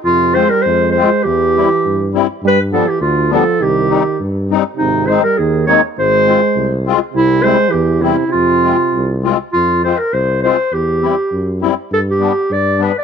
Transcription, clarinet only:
\new Staff \with { instrumentName = "Clarinet" } { \time 2/4 \key f \minor \tempo 4 = 102 f'8 c''16 bes'16 c''8 c''8 | g'4. r8 | b'8 a'16 g'16 f'8 a'8 | g'4 r4 |
ees'8 c''16 bes'16 aes'8 des''8 | c''4. r8 | e'8 c''8 g'8 e'8 | f'4. r8 |
f'8 c''16 bes'16 c''8 c''8 | g'4. r8 | a'16 g'8. d''8 b'16 d''16 | }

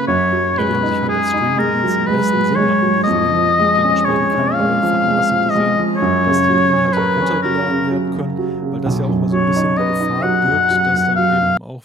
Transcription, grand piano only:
\new Staff \with { instrumentName = "Grand piano" } { \clef bass \time 6/8 \key fis \major \tempo 4. = 42 fis,16 fis16 gis16 dis'16 gis'16 dis'16 gis16 fis16 gis16 fis16 gis16 fis16 | eis,16 eis16 gis16 cis'16 gis'16 cis'16 gis16 eis16 gis16 eis16 gis16 eis16 | fis,16 cis16 fis16 cis'16 ais'16 cis'16 fis16 cis16 fis16 cis16 fis16 cis16 | b,,16 fis,16 fis16 dis'16 b'16 dis'16 fis16 fis,16 fis16 fis,16 fis16 fis,16 | }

